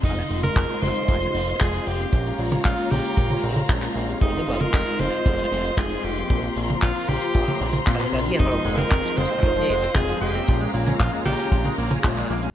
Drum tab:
CC |x---------------|----------------|----------------|----------------|
HH |xxoxxxoxxxoxxxox|xxoxxxoxxxoxxxox|xxoxxxoxxxoxxxox|xxoxxxoxxxoxxxox|
CP |----x-------x---|----x-------xx--|----x-------x---|----x-------xx--|
T1 |---o--o---------|---o--o--o-o----|---o--o---------|---o--o--o-o----|
BD |o---o---o---o---|o---o---o---o---|o---o---o---o---|o---o---o---o---|

CC |----------------|----------------|
HH |xxoxxxoxxxoxxxox|xxoxxxoxxxoxxxox|
CP |----x-------x---|----x-------xx--|
T1 |---o--o---------|---o--o--o-o----|
BD |o---o---o---o---|o---o---o---o---|